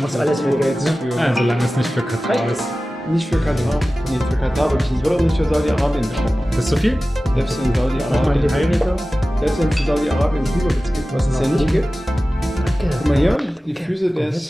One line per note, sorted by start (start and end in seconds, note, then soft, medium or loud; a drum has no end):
0.00 0.24 F3 medium
0.00 1.33 F3 medium
0.00 0.24 A3 medium
0.00 1.34 A3 medium
0.00 0.24 C4 medium
0.00 0.24 E4 medium
0.00 0.08 F4 loud
0.00 0.24 G4 loud
0.00 1.32 E5 medium
0.00 2.79 G5 medium
0.00 closed hi-hat soft
0.00 riser medium
0.13 0.24 F4 medium
0.13 open hi-hat loud
0.27 1.33 F3 loud
0.27 1.33 A3 medium
0.27 1.33 C4 medium
0.27 1.33 E4 medium
0.27 1.33 A4 loud
0.27 0.32 C5 loud
0.27 closed hi-hat medium
0.37 0.42 G4 medium
0.37 closed hi-hat medium
0.52 0.57 C5 medium
0.52 closed hi-hat soft
0.62 0.69 E4 loud
0.62 cross-stick medium
0.62 open hi-hat loud
0.76 0.80 F4 medium
0.86 0.91 F4 medium
0.86 snare loud
0.86 closed hi-hat medium
1.01 1.09 C5 medium
1.01 closed hi-hat soft
1.11 1.22 F4 medium
1.11 open hi-hat loud
1.25 1.31 C5 loud
1.36 2.82 G#3 medium
1.36 2.20 G#3 medium
1.36 2.20 A#3 medium
1.36 2.82 C4 medium
1.36 2.20 C4 medium
1.36 2.20 D#4 medium
1.36 1.40 F4 medium
1.36 2.20 G4 loud
1.36 closed hi-hat medium
1.50 1.58 F4 medium
1.50 cross-stick medium
1.50 closed hi-hat soft
1.60 1.72 G#4 medium
1.60 snare medium
1.60 open hi-hat loud
1.75 1.78 F4 medium
1.75 closed hi-hat medium
1.85 1.92 D#4 medium
1.85 snare loud
1.85 closed hi-hat medium
1.99 2.05 F4 loud
1.99 closed hi-hat soft
2.09 2.21 F4 medium
2.09 open hi-hat loud
2.24 2.57 G#3 loud
2.24 2.57 A#3 medium
2.24 2.57 C4 medium
2.24 2.57 D#4 medium
2.24 2.57 G4 loud
2.24 2.29 C5 loud
2.24 closed hi-hat medium
2.34 2.39 G4 medium
2.34 closed hi-hat medium
2.49 2.54 C5 medium
2.49 closed hi-hat soft
2.59 3.30 G#3 medium
2.59 3.30 A#3 medium
2.59 3.30 C4 medium
2.59 3.30 D#4 medium
2.59 3.30 G#4 loud
2.59 2.66 F5 medium
2.59 cross-stick medium
2.59 open hi-hat loud
2.73 2.76 C4 medium
3.32 3.43 F1 loud
3.32 4.17 F3 medium
3.32 4.17 A3 medium
3.32 4.17 C4 medium
3.32 4.17 E4 medium
3.32 3.37 F4 medium
3.32 5.27 G4 medium
3.32 4.17 G4 medium
3.32 5.27 E5 medium
3.32 5.27 A5 medium
3.32 kick loud
3.32 closed hi-hat medium
3.32 crash loud
3.32 tambourine soft
3.32 sub drop medium
3.32 muted conga soft
3.47 3.55 F4 medium
3.47 tambourine soft
3.57 3.68 A4 medium
3.57 open hi-hat loud
3.57 tambourine medium
3.71 3.79 F1 medium
3.71 3.75 F4 medium
3.71 closed hi-hat medium
3.71 tambourine soft
3.71 high conga medium
3.82 3.89 E4 medium
3.82 kick loud
3.82 snare loud
3.82 closed hi-hat medium
3.82 tambourine soft
3.96 4.01 F4 loud
3.96 tambourine soft
4.06 4.18 F4 medium
4.06 open hi-hat loud
4.06 tambourine medium
4.06 muted conga medium
4.21 4.63 C2 loud
4.21 5.27 F3 loud
4.21 5.27 A3 medium
4.21 5.27 C4 medium
4.21 5.27 E4 medium
4.21 5.27 A4 loud
4.21 4.26 C5 loud
4.21 closed hi-hat medium
4.21 tambourine soft
4.31 4.35 G4 medium
4.31 kick loud
4.31 closed hi-hat medium
4.31 tambourine soft
4.45 4.51 C5 medium
4.55 4.63 E4 loud
4.55 open hi-hat loud
4.55 tambourine medium
4.55 muted conga soft
4.55 high conga medium
4.55 low conga medium
4.70 4.77 C2 medium
4.70 4.73 F4 medium
4.70 closed hi-hat medium
4.70 tambourine soft
4.70 high conga medium
4.80 4.85 F4 medium
4.80 kick loud
4.80 snare loud
4.80 closed hi-hat medium
4.80 tambourine soft
4.80 low conga loud
4.94 5.02 C2 loud
4.94 5.02 C5 medium
4.94 muted conga medium
5.05 5.16 F4 medium
5.05 open hi-hat loud
5.05 tambourine medium
5.19 5.61 D2 loud
5.19 5.24 C5 loud
5.19 cross-stick medium
5.19 closed hi-hat medium
5.19 tambourine soft
5.29 6.14 F3 medium
5.29 6.14 A3 medium
5.29 6.14 C4 medium
5.29 6.14 D4 medium
5.29 6.14 E4 loud
5.29 5.34 F4 medium
5.29 7.00 C5 medium
5.29 9.19 E6 medium
5.29 kick loud
5.29 closed hi-hat medium
5.29 tambourine soft
5.29 muted conga soft
5.44 5.52 F4 medium
5.44 tambourine soft
5.54 5.65 A4 medium
5.54 open hi-hat loud
5.54 tambourine medium
5.68 5.75 D2 medium
5.68 5.71 F4 medium
5.68 closed hi-hat medium
5.68 tambourine soft
5.68 high conga medium
5.78 5.86 E4 medium
5.78 kick loud
5.78 snare loud
5.78 closed hi-hat medium
5.78 tambourine soft
5.93 5.98 F4 loud
5.93 tambourine soft
6.03 6.14 F4 medium
6.03 open hi-hat loud
6.03 tambourine medium
6.03 muted conga medium
6.17 6.34 A1 loud
6.17 7.00 F3 loud
6.17 7.00 A3 medium
6.17 7.00 C4 medium
6.17 7.00 D4 medium
6.17 7.00 E4 loud
6.17 6.23 C5 loud
6.17 closed hi-hat medium
6.17 tambourine soft
6.27 6.32 G4 medium
6.27 kick loud
6.27 closed hi-hat medium
6.27 tambourine soft
6.42 6.58 A1 loud
6.42 6.47 C5 medium
6.51 6.60 E4 loud
6.51 open hi-hat loud
6.51 tambourine medium
6.51 high conga loud
6.51 low conga loud
6.66 6.83 C2 medium
6.66 6.70 F4 medium
6.66 closed hi-hat medium
6.66 tambourine soft
6.76 6.81 F4 medium
6.76 kick loud
6.76 snare loud
6.76 closed hi-hat medium
6.76 tambourine soft
6.76 low conga loud
6.91 6.98 D2 medium
6.91 6.99 C5 medium
6.91 cross-stick medium
6.91 muted conga medium
6.91 high conga medium
7.01 7.20 F1 medium
7.01 7.13 F4 medium
7.01 9.20 A4 medium
7.01 13.12 G5 medium
7.01 open hi-hat loud
7.01 tambourine medium
7.16 7.21 C5 loud
7.16 closed hi-hat medium
7.16 tambourine soft
7.26 7.36 F1 loud
7.26 8.11 F3 medium
7.26 8.11 A3 medium
7.26 8.11 C4 medium
7.26 8.11 E4 medium
7.26 7.30 F4 medium
7.26 8.11 G4 loud
7.26 kick loud
7.26 closed hi-hat medium
7.26 tambourine soft
7.26 muted conga soft
7.40 7.48 F4 medium
7.40 tambourine soft
7.50 7.62 A4 medium
7.50 open hi-hat loud
7.50 tambourine medium
7.64 7.72 F1 medium
7.64 7.68 F4 medium
7.64 closed hi-hat medium
7.64 tambourine soft
7.64 high conga medium
7.75 7.83 E4 medium
7.75 kick loud
7.75 snare loud
7.75 closed hi-hat medium
7.75 tambourine soft
7.90 7.95 F4 loud
7.90 tambourine soft
8.00 8.11 F4 medium
8.00 open hi-hat loud
8.00 tambourine medium
8.00 muted conga medium
8.14 8.57 C2 medium
8.14 9.20 F3 loud
8.14 9.20 A3 medium
8.14 9.20 C4 medium
8.14 9.20 E4 medium
8.14 9.20 A4 loud
8.14 8.19 C5 loud
8.14 closed hi-hat medium
8.14 tambourine soft
8.24 8.29 G4 medium
8.24 kick loud
8.24 closed hi-hat medium
8.24 tambourine soft
8.39 8.44 C5 medium
8.49 8.56 E4 loud
8.49 open hi-hat loud
8.49 tambourine medium
8.49 muted conga soft
8.49 high conga medium
8.49 low conga medium
8.63 8.70 C2 medium
8.63 8.66 F4 medium
8.63 closed hi-hat medium
8.63 tambourine soft
8.63 high conga medium
8.73 8.78 F4 medium
8.73 kick loud
8.73 snare loud
8.73 closed hi-hat medium
8.73 tambourine soft
8.73 low conga medium
8.88 8.95 C2 medium
8.88 8.96 C5 medium
8.88 muted conga medium
8.98 9.09 F4 medium
8.98 open hi-hat loud
8.98 tambourine medium
9.12 9.55 G#1 loud
9.12 9.18 C5 loud
9.12 cross-stick medium
9.12 closed hi-hat medium
9.12 tambourine soft
9.22 10.07 G#3 medium
9.22 11.17 G#3 medium
9.22 10.07 A#3 medium
9.22 10.07 C4 medium
9.22 10.07 D#4 medium
9.22 9.27 F4 medium
9.22 10.07 G4 loud
9.22 11.17 C6 medium
9.22 kick loud
9.22 closed hi-hat soft
9.22 tambourine soft
9.22 muted conga soft
9.37 9.45 F4 medium
9.37 tambourine soft
9.47 9.58 G#4 medium
9.47 open hi-hat loud
9.47 tambourine medium
9.61 9.69 G#1 medium
9.61 9.65 F4 medium
9.61 closed hi-hat medium
9.61 tambourine soft
9.61 high conga medium
9.72 9.79 D#4 medium
9.72 kick loud
9.72 snare loud
9.72 closed hi-hat soft
9.72 tambourine soft
9.86 9.92 F4 loud
9.86 tambourine soft
9.96 10.08 F4 medium
9.96 open hi-hat loud
9.96 tambourine medium
9.96 muted conga medium
10.11 10.27 D#2 loud
10.11 11.17 G#3 loud
10.11 11.17 A#3 medium
10.11 11.17 C4 medium
10.11 11.17 D#4 medium
10.11 11.17 G4 loud
10.11 10.16 C5 loud
10.11 closed hi-hat medium
10.11 tambourine soft
10.21 10.26 G4 medium
10.21 kick loud
10.21 closed hi-hat medium
10.21 tambourine soft
10.35 10.41 C5 medium
10.45 11.02 D#1 loud
10.45 10.53 F5 medium
10.45 open hi-hat loud
10.45 tambourine medium
10.45 high conga loud
10.45 low conga medium
10.60 10.63 C4 medium
10.60 closed hi-hat medium
10.60 tambourine soft
10.70 10.81 C5 medium
10.70 kick loud
10.70 snare loud
10.70 closed hi-hat medium
10.70 tambourine soft
10.70 low conga medium
10.84 10.90 F4 loud
10.84 cross-stick medium
10.84 muted conga soft
10.84 high conga medium
10.95 11.02 D#4 medium
10.95 open hi-hat loud
10.95 tambourine medium
11.09 11.12 F5 medium
11.09 closed hi-hat medium
11.09 tambourine soft
11.19 11.29 F1 loud
11.19 12.04 F3 medium
11.19 12.04 A3 medium
11.19 12.04 C4 medium
11.19 12.04 E4 medium
11.19 11.24 F4 medium
11.19 12.04 G4 loud
11.19 13.14 A4 medium
11.19 13.36 E6 medium
11.19 kick loud
11.19 closed hi-hat medium
11.19 tambourine soft
11.19 muted conga soft
11.34 11.42 F4 medium
11.34 tambourine soft
11.44 11.55 A4 medium
11.44 open hi-hat loud
11.44 tambourine medium
11.58 11.66 F1 medium
11.58 11.61 F4 medium
11.58 closed hi-hat medium
11.58 tambourine soft
11.58 high conga medium
11.68 11.76 E4 medium
11.68 kick loud
11.68 snare loud
11.68 closed hi-hat medium
11.68 tambourine soft
11.83 11.88 F4 loud
11.83 tambourine soft
11.93 12.04 F4 medium
11.93 open hi-hat loud
11.93 tambourine medium
11.93 muted conga soft
12.07 12.50 C2 loud
12.07 13.14 F3 loud
12.07 13.14 A3 medium
12.07 13.14 C4 medium
12.07 13.14 E4 medium
12.07 13.14 A4 loud
12.07 12.13 C5 loud
12.07 closed hi-hat medium
12.07 tambourine soft
12.18 12.22 G4 medium
12.18 kick loud
12.18 closed hi-hat medium
12.18 tambourine soft
12.32 12.37 C5 medium
12.42 12.50 E4 loud
12.42 open hi-hat loud
12.42 tambourine medium
12.42 muted conga soft
12.42 high conga medium
12.42 low conga medium
12.56 12.64 C2 medium
12.56 12.60 F4 medium
12.56 closed hi-hat medium
12.56 tambourine soft
12.56 high conga medium
12.67 12.71 F4 medium
12.67 kick loud
12.67 snare loud
12.67 closed hi-hat medium
12.67 tambourine soft
12.67 low conga medium
12.81 12.88 C2 medium
12.81 12.89 C5 medium
12.81 muted conga medium
12.91 13.03 F4 medium
12.91 open hi-hat loud
12.91 tambourine medium
13.06 13.36 D2 loud
13.06 13.11 C5 loud
13.06 cross-stick medium
13.06 closed hi-hat medium
13.06 tambourine soft
13.16 13.36 F3 medium
13.16 13.36 A3 medium
13.16 13.36 C4 medium
13.16 13.36 D4 medium
13.16 13.36 E4 loud
13.16 13.21 F4 medium
13.16 13.36 C5 medium
13.16 kick loud
13.16 closed hi-hat medium
13.16 tambourine soft
13.16 muted conga soft
13.30 13.36 F4 medium
13.30 tambourine soft